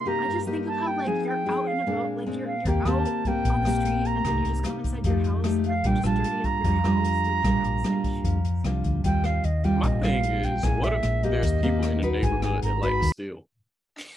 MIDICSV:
0, 0, Header, 1, 5, 480
1, 0, Start_track
1, 0, Key_signature, -2, "major"
1, 0, Tempo, 399202
1, 1272, Time_signature, 4, 2, 24, 8
1, 10868, Key_signature, -3, "major"
1, 15778, End_track
2, 0, Start_track
2, 0, Title_t, "Flute"
2, 0, Program_c, 0, 73
2, 97, Note_on_c, 0, 82, 93
2, 481, Note_off_c, 0, 82, 0
2, 814, Note_on_c, 0, 81, 83
2, 1046, Note_on_c, 0, 79, 93
2, 1064, Note_off_c, 0, 81, 0
2, 1292, Note_on_c, 0, 80, 83
2, 1310, Note_off_c, 0, 79, 0
2, 1519, Note_off_c, 0, 80, 0
2, 1527, Note_on_c, 0, 79, 81
2, 2010, Note_on_c, 0, 77, 82
2, 2028, Note_off_c, 0, 79, 0
2, 2481, Note_off_c, 0, 77, 0
2, 2960, Note_on_c, 0, 77, 64
2, 3179, Note_off_c, 0, 77, 0
2, 3220, Note_on_c, 0, 79, 73
2, 3457, Note_on_c, 0, 81, 81
2, 3475, Note_off_c, 0, 79, 0
2, 3939, Note_on_c, 0, 79, 91
2, 3957, Note_off_c, 0, 81, 0
2, 4887, Note_on_c, 0, 82, 93
2, 4905, Note_off_c, 0, 79, 0
2, 5598, Note_off_c, 0, 82, 0
2, 6817, Note_on_c, 0, 77, 81
2, 7052, Note_on_c, 0, 79, 91
2, 7070, Note_off_c, 0, 77, 0
2, 7275, Note_off_c, 0, 79, 0
2, 7282, Note_on_c, 0, 81, 93
2, 7758, Note_on_c, 0, 82, 104
2, 7776, Note_off_c, 0, 81, 0
2, 10393, Note_off_c, 0, 82, 0
2, 10879, Note_on_c, 0, 79, 79
2, 11122, Note_on_c, 0, 77, 69
2, 11140, Note_off_c, 0, 79, 0
2, 11361, Note_on_c, 0, 75, 73
2, 11379, Note_off_c, 0, 77, 0
2, 11598, Note_on_c, 0, 79, 81
2, 11616, Note_off_c, 0, 75, 0
2, 11833, Note_off_c, 0, 79, 0
2, 11844, Note_on_c, 0, 75, 69
2, 12075, Note_on_c, 0, 77, 84
2, 12093, Note_off_c, 0, 75, 0
2, 12560, Note_on_c, 0, 79, 79
2, 12578, Note_off_c, 0, 77, 0
2, 12793, Note_on_c, 0, 80, 84
2, 12811, Note_off_c, 0, 79, 0
2, 13030, Note_on_c, 0, 76, 83
2, 13048, Note_off_c, 0, 80, 0
2, 13510, Note_on_c, 0, 75, 92
2, 13528, Note_off_c, 0, 76, 0
2, 14469, Note_off_c, 0, 75, 0
2, 14707, Note_on_c, 0, 80, 85
2, 14931, Note_off_c, 0, 80, 0
2, 14957, Note_on_c, 0, 80, 76
2, 15176, Note_off_c, 0, 80, 0
2, 15193, Note_on_c, 0, 82, 86
2, 15423, Note_on_c, 0, 83, 104
2, 15441, Note_off_c, 0, 82, 0
2, 15778, Note_off_c, 0, 83, 0
2, 15778, End_track
3, 0, Start_track
3, 0, Title_t, "Nylon-string guitar"
3, 0, Program_c, 1, 24
3, 0, Note_on_c, 1, 48, 53
3, 66, Note_on_c, 1, 58, 59
3, 75, Note_on_c, 1, 63, 55
3, 79, Note_on_c, 1, 67, 62
3, 290, Note_off_c, 1, 48, 0
3, 308, Note_on_c, 1, 43, 50
3, 512, Note_off_c, 1, 58, 0
3, 514, Note_off_c, 1, 63, 0
3, 517, Note_off_c, 1, 67, 0
3, 555, Note_on_c, 1, 58, 55
3, 563, Note_on_c, 1, 63, 58
3, 570, Note_on_c, 1, 67, 62
3, 1236, Note_off_c, 1, 58, 0
3, 1238, Note_off_c, 1, 63, 0
3, 1242, Note_off_c, 1, 67, 0
3, 1246, Note_off_c, 1, 43, 0
3, 1274, Note_on_c, 1, 53, 50
3, 1278, Note_on_c, 1, 60, 50
3, 1278, Note_on_c, 1, 63, 54
3, 1283, Note_on_c, 1, 68, 53
3, 1715, Note_off_c, 1, 60, 0
3, 1717, Note_off_c, 1, 63, 0
3, 1718, Note_off_c, 1, 68, 0
3, 1748, Note_on_c, 1, 60, 45
3, 1756, Note_on_c, 1, 63, 48
3, 1761, Note_on_c, 1, 68, 55
3, 2059, Note_off_c, 1, 60, 0
3, 2064, Note_off_c, 1, 63, 0
3, 2065, Note_off_c, 1, 68, 0
3, 2210, Note_off_c, 1, 53, 0
3, 2241, Note_on_c, 1, 46, 49
3, 2243, Note_on_c, 1, 56, 43
3, 2249, Note_on_c, 1, 60, 48
3, 2253, Note_on_c, 1, 62, 61
3, 2678, Note_off_c, 1, 56, 0
3, 2680, Note_off_c, 1, 60, 0
3, 2684, Note_off_c, 1, 62, 0
3, 2720, Note_on_c, 1, 56, 49
3, 2723, Note_on_c, 1, 60, 50
3, 2734, Note_on_c, 1, 62, 55
3, 3038, Note_off_c, 1, 56, 0
3, 3041, Note_off_c, 1, 60, 0
3, 3043, Note_off_c, 1, 62, 0
3, 3173, Note_off_c, 1, 46, 0
3, 3202, Note_on_c, 1, 58, 50
3, 3207, Note_on_c, 1, 51, 50
3, 3209, Note_on_c, 1, 60, 50
3, 3215, Note_on_c, 1, 67, 54
3, 3398, Note_off_c, 1, 58, 0
3, 3400, Note_off_c, 1, 60, 0
3, 3403, Note_off_c, 1, 67, 0
3, 3441, Note_on_c, 1, 58, 54
3, 3449, Note_on_c, 1, 60, 55
3, 3452, Note_on_c, 1, 67, 63
3, 3878, Note_off_c, 1, 58, 0
3, 3880, Note_off_c, 1, 60, 0
3, 3883, Note_off_c, 1, 67, 0
3, 3923, Note_on_c, 1, 58, 58
3, 3928, Note_on_c, 1, 60, 58
3, 3936, Note_on_c, 1, 67, 65
3, 4135, Note_off_c, 1, 51, 0
3, 4169, Note_on_c, 1, 46, 46
3, 4358, Note_off_c, 1, 58, 0
3, 4361, Note_off_c, 1, 60, 0
3, 4363, Note_off_c, 1, 67, 0
3, 4406, Note_on_c, 1, 58, 54
3, 4412, Note_on_c, 1, 67, 55
3, 4413, Note_on_c, 1, 60, 50
3, 5080, Note_off_c, 1, 58, 0
3, 5082, Note_off_c, 1, 60, 0
3, 5082, Note_off_c, 1, 67, 0
3, 5095, Note_off_c, 1, 46, 0
3, 5118, Note_on_c, 1, 48, 53
3, 5127, Note_on_c, 1, 58, 52
3, 5127, Note_on_c, 1, 63, 52
3, 5134, Note_on_c, 1, 67, 56
3, 5558, Note_off_c, 1, 58, 0
3, 5560, Note_off_c, 1, 63, 0
3, 5562, Note_off_c, 1, 67, 0
3, 5594, Note_on_c, 1, 58, 43
3, 5599, Note_on_c, 1, 63, 49
3, 5605, Note_on_c, 1, 67, 49
3, 6050, Note_off_c, 1, 48, 0
3, 6054, Note_off_c, 1, 58, 0
3, 6054, Note_off_c, 1, 63, 0
3, 6056, Note_off_c, 1, 67, 0
3, 6075, Note_on_c, 1, 53, 49
3, 6081, Note_on_c, 1, 57, 50
3, 6083, Note_on_c, 1, 63, 51
3, 6087, Note_on_c, 1, 67, 52
3, 6515, Note_off_c, 1, 57, 0
3, 6518, Note_off_c, 1, 63, 0
3, 6519, Note_off_c, 1, 67, 0
3, 6551, Note_on_c, 1, 57, 54
3, 6557, Note_on_c, 1, 63, 47
3, 6562, Note_on_c, 1, 67, 60
3, 6873, Note_off_c, 1, 57, 0
3, 6875, Note_off_c, 1, 63, 0
3, 6878, Note_off_c, 1, 67, 0
3, 7009, Note_off_c, 1, 53, 0
3, 7031, Note_on_c, 1, 46, 46
3, 7037, Note_on_c, 1, 55, 50
3, 7037, Note_on_c, 1, 62, 51
3, 7044, Note_on_c, 1, 65, 53
3, 7172, Note_off_c, 1, 55, 0
3, 7174, Note_off_c, 1, 62, 0
3, 7177, Note_off_c, 1, 65, 0
3, 7266, Note_on_c, 1, 55, 57
3, 7272, Note_on_c, 1, 62, 51
3, 7276, Note_on_c, 1, 65, 67
3, 7949, Note_off_c, 1, 55, 0
3, 7952, Note_off_c, 1, 62, 0
3, 7954, Note_off_c, 1, 65, 0
3, 7967, Note_off_c, 1, 46, 0
3, 7985, Note_on_c, 1, 53, 53
3, 7993, Note_on_c, 1, 55, 46
3, 7995, Note_on_c, 1, 62, 47
3, 8002, Note_on_c, 1, 65, 56
3, 8131, Note_off_c, 1, 55, 0
3, 8134, Note_off_c, 1, 62, 0
3, 8135, Note_off_c, 1, 65, 0
3, 8233, Note_on_c, 1, 55, 57
3, 8239, Note_on_c, 1, 62, 58
3, 8246, Note_on_c, 1, 65, 58
3, 8912, Note_off_c, 1, 55, 0
3, 8915, Note_off_c, 1, 62, 0
3, 8919, Note_off_c, 1, 65, 0
3, 8923, Note_off_c, 1, 53, 0
3, 8949, Note_on_c, 1, 46, 53
3, 8951, Note_on_c, 1, 55, 54
3, 8952, Note_on_c, 1, 62, 54
3, 8957, Note_on_c, 1, 65, 55
3, 9390, Note_off_c, 1, 55, 0
3, 9393, Note_off_c, 1, 62, 0
3, 9394, Note_off_c, 1, 65, 0
3, 9425, Note_on_c, 1, 55, 46
3, 9432, Note_on_c, 1, 62, 51
3, 9438, Note_on_c, 1, 65, 53
3, 9885, Note_off_c, 1, 46, 0
3, 9910, Note_on_c, 1, 53, 48
3, 10072, Note_off_c, 1, 55, 0
3, 10074, Note_off_c, 1, 62, 0
3, 10078, Note_off_c, 1, 65, 0
3, 10401, Note_on_c, 1, 55, 47
3, 10406, Note_on_c, 1, 62, 49
3, 10408, Note_on_c, 1, 65, 57
3, 10845, Note_off_c, 1, 53, 0
3, 10856, Note_off_c, 1, 55, 0
3, 10857, Note_off_c, 1, 62, 0
3, 10859, Note_off_c, 1, 65, 0
3, 10870, Note_on_c, 1, 51, 50
3, 10875, Note_on_c, 1, 55, 55
3, 10877, Note_on_c, 1, 60, 49
3, 10883, Note_on_c, 1, 65, 53
3, 11347, Note_off_c, 1, 55, 0
3, 11350, Note_off_c, 1, 60, 0
3, 11352, Note_off_c, 1, 65, 0
3, 11592, Note_on_c, 1, 55, 60
3, 11601, Note_on_c, 1, 60, 53
3, 11605, Note_on_c, 1, 65, 67
3, 11806, Note_off_c, 1, 51, 0
3, 11830, Note_on_c, 1, 46, 50
3, 12033, Note_off_c, 1, 55, 0
3, 12035, Note_off_c, 1, 60, 0
3, 12038, Note_off_c, 1, 65, 0
3, 12064, Note_on_c, 1, 55, 54
3, 12070, Note_on_c, 1, 60, 61
3, 12077, Note_on_c, 1, 65, 54
3, 12747, Note_off_c, 1, 55, 0
3, 12751, Note_off_c, 1, 60, 0
3, 12754, Note_off_c, 1, 65, 0
3, 12765, Note_off_c, 1, 46, 0
3, 12788, Note_on_c, 1, 46, 51
3, 12791, Note_on_c, 1, 56, 53
3, 12797, Note_on_c, 1, 64, 54
3, 12800, Note_on_c, 1, 61, 53
3, 13471, Note_off_c, 1, 56, 0
3, 13473, Note_off_c, 1, 61, 0
3, 13474, Note_off_c, 1, 64, 0
3, 13506, Note_on_c, 1, 58, 57
3, 13510, Note_on_c, 1, 61, 56
3, 13518, Note_on_c, 1, 67, 71
3, 13725, Note_off_c, 1, 46, 0
3, 13737, Note_on_c, 1, 51, 52
3, 13950, Note_off_c, 1, 58, 0
3, 13950, Note_off_c, 1, 61, 0
3, 13952, Note_off_c, 1, 67, 0
3, 13982, Note_on_c, 1, 58, 62
3, 13988, Note_on_c, 1, 61, 53
3, 13997, Note_on_c, 1, 67, 63
3, 14427, Note_off_c, 1, 58, 0
3, 14431, Note_off_c, 1, 61, 0
3, 14433, Note_off_c, 1, 67, 0
3, 14455, Note_on_c, 1, 63, 65
3, 14460, Note_on_c, 1, 66, 60
3, 14468, Note_on_c, 1, 71, 59
3, 14679, Note_off_c, 1, 51, 0
3, 14702, Note_on_c, 1, 56, 50
3, 15383, Note_off_c, 1, 63, 0
3, 15386, Note_off_c, 1, 66, 0
3, 15388, Note_off_c, 1, 71, 0
3, 15417, Note_on_c, 1, 63, 58
3, 15425, Note_on_c, 1, 66, 54
3, 15428, Note_on_c, 1, 71, 71
3, 15641, Note_off_c, 1, 56, 0
3, 15660, Note_on_c, 1, 51, 49
3, 15778, Note_off_c, 1, 51, 0
3, 15778, Note_off_c, 1, 63, 0
3, 15778, Note_off_c, 1, 66, 0
3, 15778, Note_off_c, 1, 71, 0
3, 15778, End_track
4, 0, Start_track
4, 0, Title_t, "Fingered electric bass"
4, 0, Program_c, 2, 33
4, 3189, Note_on_c, 2, 39, 85
4, 3413, Note_off_c, 2, 39, 0
4, 3426, Note_on_c, 2, 39, 79
4, 3652, Note_off_c, 2, 39, 0
4, 4149, Note_on_c, 2, 34, 81
4, 5061, Note_off_c, 2, 34, 0
4, 5103, Note_on_c, 2, 36, 99
4, 5330, Note_off_c, 2, 36, 0
4, 5345, Note_on_c, 2, 36, 82
4, 5570, Note_off_c, 2, 36, 0
4, 6066, Note_on_c, 2, 41, 81
4, 6979, Note_off_c, 2, 41, 0
4, 7020, Note_on_c, 2, 34, 86
4, 7247, Note_off_c, 2, 34, 0
4, 7256, Note_on_c, 2, 34, 82
4, 7485, Note_off_c, 2, 34, 0
4, 7988, Note_on_c, 2, 41, 84
4, 8900, Note_off_c, 2, 41, 0
4, 8947, Note_on_c, 2, 34, 99
4, 9171, Note_off_c, 2, 34, 0
4, 9182, Note_on_c, 2, 34, 76
4, 9408, Note_off_c, 2, 34, 0
4, 9913, Note_on_c, 2, 41, 83
4, 10357, Note_off_c, 2, 41, 0
4, 10385, Note_on_c, 2, 36, 75
4, 10603, Note_off_c, 2, 36, 0
4, 10626, Note_on_c, 2, 38, 66
4, 10843, Note_off_c, 2, 38, 0
4, 10868, Note_on_c, 2, 39, 87
4, 11314, Note_off_c, 2, 39, 0
4, 11349, Note_on_c, 2, 39, 74
4, 11795, Note_off_c, 2, 39, 0
4, 11829, Note_on_c, 2, 34, 91
4, 12740, Note_off_c, 2, 34, 0
4, 12784, Note_on_c, 2, 34, 89
4, 13233, Note_off_c, 2, 34, 0
4, 13266, Note_on_c, 2, 34, 83
4, 13714, Note_off_c, 2, 34, 0
4, 13741, Note_on_c, 2, 39, 88
4, 14657, Note_off_c, 2, 39, 0
4, 14700, Note_on_c, 2, 32, 86
4, 15150, Note_off_c, 2, 32, 0
4, 15184, Note_on_c, 2, 32, 80
4, 15633, Note_off_c, 2, 32, 0
4, 15660, Note_on_c, 2, 39, 101
4, 15778, Note_off_c, 2, 39, 0
4, 15778, End_track
5, 0, Start_track
5, 0, Title_t, "Drums"
5, 3190, Note_on_c, 9, 36, 51
5, 3191, Note_on_c, 9, 42, 39
5, 3310, Note_off_c, 9, 36, 0
5, 3311, Note_off_c, 9, 42, 0
5, 3432, Note_on_c, 9, 37, 58
5, 3432, Note_on_c, 9, 42, 24
5, 3552, Note_off_c, 9, 37, 0
5, 3552, Note_off_c, 9, 42, 0
5, 3671, Note_on_c, 9, 42, 38
5, 3791, Note_off_c, 9, 42, 0
5, 3908, Note_on_c, 9, 36, 44
5, 3908, Note_on_c, 9, 42, 21
5, 4028, Note_off_c, 9, 36, 0
5, 4028, Note_off_c, 9, 42, 0
5, 4148, Note_on_c, 9, 42, 42
5, 4149, Note_on_c, 9, 36, 54
5, 4268, Note_off_c, 9, 42, 0
5, 4269, Note_off_c, 9, 36, 0
5, 4389, Note_on_c, 9, 37, 54
5, 4389, Note_on_c, 9, 42, 25
5, 4510, Note_off_c, 9, 37, 0
5, 4510, Note_off_c, 9, 42, 0
5, 4630, Note_on_c, 9, 42, 42
5, 4750, Note_off_c, 9, 42, 0
5, 4869, Note_on_c, 9, 42, 26
5, 4990, Note_off_c, 9, 42, 0
5, 5107, Note_on_c, 9, 36, 56
5, 5107, Note_on_c, 9, 37, 59
5, 5107, Note_on_c, 9, 42, 38
5, 5227, Note_off_c, 9, 36, 0
5, 5227, Note_off_c, 9, 37, 0
5, 5227, Note_off_c, 9, 42, 0
5, 5348, Note_on_c, 9, 42, 27
5, 5468, Note_off_c, 9, 42, 0
5, 5585, Note_on_c, 9, 37, 54
5, 5585, Note_on_c, 9, 42, 43
5, 5705, Note_off_c, 9, 37, 0
5, 5705, Note_off_c, 9, 42, 0
5, 5822, Note_on_c, 9, 42, 24
5, 5825, Note_on_c, 9, 36, 50
5, 5942, Note_off_c, 9, 42, 0
5, 5945, Note_off_c, 9, 36, 0
5, 6060, Note_on_c, 9, 42, 41
5, 6064, Note_on_c, 9, 36, 56
5, 6180, Note_off_c, 9, 42, 0
5, 6184, Note_off_c, 9, 36, 0
5, 6302, Note_on_c, 9, 42, 27
5, 6422, Note_off_c, 9, 42, 0
5, 6540, Note_on_c, 9, 37, 58
5, 6540, Note_on_c, 9, 42, 40
5, 6661, Note_off_c, 9, 37, 0
5, 6661, Note_off_c, 9, 42, 0
5, 6779, Note_on_c, 9, 42, 24
5, 6899, Note_off_c, 9, 42, 0
5, 7021, Note_on_c, 9, 42, 39
5, 7024, Note_on_c, 9, 36, 56
5, 7141, Note_off_c, 9, 42, 0
5, 7144, Note_off_c, 9, 36, 0
5, 7259, Note_on_c, 9, 37, 58
5, 7259, Note_on_c, 9, 42, 25
5, 7379, Note_off_c, 9, 37, 0
5, 7379, Note_off_c, 9, 42, 0
5, 7506, Note_on_c, 9, 42, 36
5, 7626, Note_off_c, 9, 42, 0
5, 7744, Note_on_c, 9, 42, 23
5, 7746, Note_on_c, 9, 36, 46
5, 7864, Note_off_c, 9, 42, 0
5, 7866, Note_off_c, 9, 36, 0
5, 7987, Note_on_c, 9, 36, 51
5, 7989, Note_on_c, 9, 42, 39
5, 8107, Note_off_c, 9, 36, 0
5, 8109, Note_off_c, 9, 42, 0
5, 8226, Note_on_c, 9, 37, 50
5, 8226, Note_on_c, 9, 42, 24
5, 8346, Note_off_c, 9, 37, 0
5, 8346, Note_off_c, 9, 42, 0
5, 8470, Note_on_c, 9, 42, 37
5, 8590, Note_off_c, 9, 42, 0
5, 8707, Note_on_c, 9, 42, 24
5, 8827, Note_off_c, 9, 42, 0
5, 8948, Note_on_c, 9, 36, 57
5, 8951, Note_on_c, 9, 37, 57
5, 8951, Note_on_c, 9, 42, 42
5, 9068, Note_off_c, 9, 36, 0
5, 9071, Note_off_c, 9, 37, 0
5, 9071, Note_off_c, 9, 42, 0
5, 9190, Note_on_c, 9, 42, 29
5, 9310, Note_off_c, 9, 42, 0
5, 9431, Note_on_c, 9, 37, 53
5, 9431, Note_on_c, 9, 42, 41
5, 9551, Note_off_c, 9, 37, 0
5, 9551, Note_off_c, 9, 42, 0
5, 9670, Note_on_c, 9, 36, 52
5, 9671, Note_on_c, 9, 42, 26
5, 9790, Note_off_c, 9, 36, 0
5, 9791, Note_off_c, 9, 42, 0
5, 9911, Note_on_c, 9, 36, 57
5, 9915, Note_on_c, 9, 42, 43
5, 10031, Note_off_c, 9, 36, 0
5, 10035, Note_off_c, 9, 42, 0
5, 10155, Note_on_c, 9, 42, 27
5, 10276, Note_off_c, 9, 42, 0
5, 10393, Note_on_c, 9, 37, 51
5, 10393, Note_on_c, 9, 42, 38
5, 10514, Note_off_c, 9, 37, 0
5, 10514, Note_off_c, 9, 42, 0
5, 10630, Note_on_c, 9, 36, 49
5, 10630, Note_on_c, 9, 42, 24
5, 10750, Note_off_c, 9, 36, 0
5, 10751, Note_off_c, 9, 42, 0
5, 10870, Note_on_c, 9, 36, 59
5, 10872, Note_on_c, 9, 42, 40
5, 10990, Note_off_c, 9, 36, 0
5, 10993, Note_off_c, 9, 42, 0
5, 11108, Note_on_c, 9, 37, 53
5, 11108, Note_on_c, 9, 42, 25
5, 11229, Note_off_c, 9, 37, 0
5, 11229, Note_off_c, 9, 42, 0
5, 11347, Note_on_c, 9, 42, 38
5, 11467, Note_off_c, 9, 42, 0
5, 11589, Note_on_c, 9, 36, 20
5, 11590, Note_on_c, 9, 42, 22
5, 11710, Note_off_c, 9, 36, 0
5, 11710, Note_off_c, 9, 42, 0
5, 11825, Note_on_c, 9, 42, 40
5, 11829, Note_on_c, 9, 36, 55
5, 11945, Note_off_c, 9, 42, 0
5, 11949, Note_off_c, 9, 36, 0
5, 12063, Note_on_c, 9, 37, 53
5, 12063, Note_on_c, 9, 42, 25
5, 12183, Note_off_c, 9, 37, 0
5, 12183, Note_off_c, 9, 42, 0
5, 12305, Note_on_c, 9, 42, 40
5, 12425, Note_off_c, 9, 42, 0
5, 12545, Note_on_c, 9, 42, 27
5, 12546, Note_on_c, 9, 36, 23
5, 12665, Note_off_c, 9, 42, 0
5, 12667, Note_off_c, 9, 36, 0
5, 12783, Note_on_c, 9, 37, 54
5, 12783, Note_on_c, 9, 42, 45
5, 12786, Note_on_c, 9, 36, 52
5, 12903, Note_off_c, 9, 37, 0
5, 12903, Note_off_c, 9, 42, 0
5, 12906, Note_off_c, 9, 36, 0
5, 13026, Note_on_c, 9, 42, 27
5, 13146, Note_off_c, 9, 42, 0
5, 13261, Note_on_c, 9, 37, 54
5, 13261, Note_on_c, 9, 42, 40
5, 13381, Note_off_c, 9, 37, 0
5, 13381, Note_off_c, 9, 42, 0
5, 13504, Note_on_c, 9, 36, 21
5, 13505, Note_on_c, 9, 42, 29
5, 13624, Note_off_c, 9, 36, 0
5, 13626, Note_off_c, 9, 42, 0
5, 13741, Note_on_c, 9, 42, 45
5, 13743, Note_on_c, 9, 36, 56
5, 13861, Note_off_c, 9, 42, 0
5, 13863, Note_off_c, 9, 36, 0
5, 13981, Note_on_c, 9, 42, 27
5, 14101, Note_off_c, 9, 42, 0
5, 14220, Note_on_c, 9, 37, 60
5, 14220, Note_on_c, 9, 42, 44
5, 14341, Note_off_c, 9, 37, 0
5, 14341, Note_off_c, 9, 42, 0
5, 14460, Note_on_c, 9, 42, 27
5, 14462, Note_on_c, 9, 36, 22
5, 14580, Note_off_c, 9, 42, 0
5, 14582, Note_off_c, 9, 36, 0
5, 14700, Note_on_c, 9, 36, 56
5, 14701, Note_on_c, 9, 42, 38
5, 14821, Note_off_c, 9, 36, 0
5, 14821, Note_off_c, 9, 42, 0
5, 14937, Note_on_c, 9, 37, 55
5, 14937, Note_on_c, 9, 42, 26
5, 15058, Note_off_c, 9, 37, 0
5, 15058, Note_off_c, 9, 42, 0
5, 15179, Note_on_c, 9, 42, 39
5, 15300, Note_off_c, 9, 42, 0
5, 15421, Note_on_c, 9, 36, 21
5, 15423, Note_on_c, 9, 42, 24
5, 15541, Note_off_c, 9, 36, 0
5, 15543, Note_off_c, 9, 42, 0
5, 15661, Note_on_c, 9, 36, 53
5, 15661, Note_on_c, 9, 42, 37
5, 15778, Note_off_c, 9, 36, 0
5, 15778, Note_off_c, 9, 42, 0
5, 15778, End_track
0, 0, End_of_file